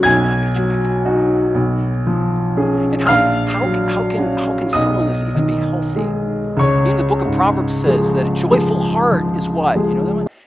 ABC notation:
X:1
M:6/8
L:1/8
Q:3/8=35
K:C#mix
V:1 name="Grand piano"
[gg']4 z2 | [ee']3 [dd']3 | [cc']4- [cc'] z |]
V:2 name="Grand piano" clef=bass
B,,, F, [DF] B,,, E, [CG] | A,,, F, [CF] B,,, D, [G,G] | C,, G,, [E,G,G] [E,G,G] E, [E,G,G] |]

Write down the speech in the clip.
can you not be joyful? And how, how, how, can, how can sullenness even be healthy? You know, the book of Proverbs says that a joyful heart is what? You know that one?